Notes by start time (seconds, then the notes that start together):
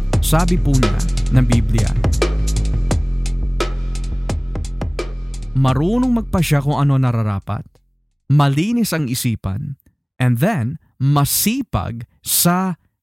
Already playing: F1
0.13 F1, kick, closed hi-hat, mid tom
0.31 mid tom
0.39 closed hi-hat, shaker
0.48 closed hi-hat
0.57 mid tom
0.65 F1
0.74 mid tom, shaker
0.83 snare, closed hi-hat
0.91 mid tom
1.00 shaker
1.09 closed hi-hat
1.17 closed hi-hat, mid tom
1.26 closed hi-hat
1.35 F1, mid tom
1.52 kick, closed hi-hat, mid tom
1.78 kick, closed hi-hat, mid tom, shaker
1.81 closed hi-hat
1.84 closed hi-hat
1.87 closed hi-hat
1.96 mid tom
2.04 G#1, kick
2.13 mid tom, shaker
2.22 snare, closed hi-hat
2.39 mid tom
2.48 closed hi-hat, shaker
2.56 closed hi-hat, mid tom
2.65 closed hi-hat
2.74 F1, mid tom
2.91 F1, kick, closed hi-hat
3.26 closed hi-hat
3.43 F1
3.60 snare, closed hi-hat
3.95 closed hi-hat
4.04 closed hi-hat
4.12 F1
4.29 kick, closed hi-hat
4.55 kick
4.65 closed hi-hat
4.81 F1, kick
4.99 snare, closed hi-hat
5.34 closed hi-hat
5.42 closed hi-hat, mid tom
5.68 F1, kick, closed hi-hat
6.03 closed hi-hat
6.20 F1
6.38 closed hi-hat
6.73 closed hi-hat
6.81 closed hi-hat
6.90 F1
7.07 kick, closed hi-hat
7.33 kick, closed hi-hat
7.42 closed hi-hat
7.59 F1, kick
7.76 closed hi-hat
8.11 closed hi-hat
8.20 closed hi-hat
8.28 G#1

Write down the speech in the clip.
sabi po niya ng Biblia, marunong magpasya kung ano nararapat, malinis ang isipan, and then masipag sa